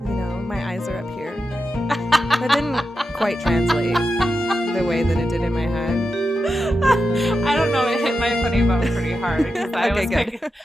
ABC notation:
X:1
M:7/8
L:1/16
Q:1/4=124
K:Bbmix
V:1 name="Violin"
B4 d2 c2 B2 A2 e2 | B8- B2 d4 | f4 a2 f4 A4 | B3 B c2 d6 z2 |
c4 d6 f4 | A12 z2 |]
V:2 name="Vibraphone"
z12 z2 | z12 z2 | F12- F2- | F8 G6 |
A6 B8- | B12 z2 |]
V:3 name="Harp"
B,2 F4 E4 A2 C2 | B,2 F4 D4 F2 B,2 | B,2 F4 B,4 A2 B,2 | B,2 F4 B,4 A2 B,2 |
B,2 F4 B,4 A2 B,2 | B,2 F4 B,4 A2 B,2 |]
V:4 name="Upright bass" clef=bass
B,,,4 B,,3 B,,,2 z2 C,,3 | B,,,4 B,,3 B,,,2 z2 D,,3 | B,,,6 A,,,2 z3 D,,2 F,, | B,,,6 A,,,2 z3 D,,2 F,, |
B,,,6 A,,,2 z3 D,,2 F,, | B,,,6 A,,,2 z3 D,,2 F,, |]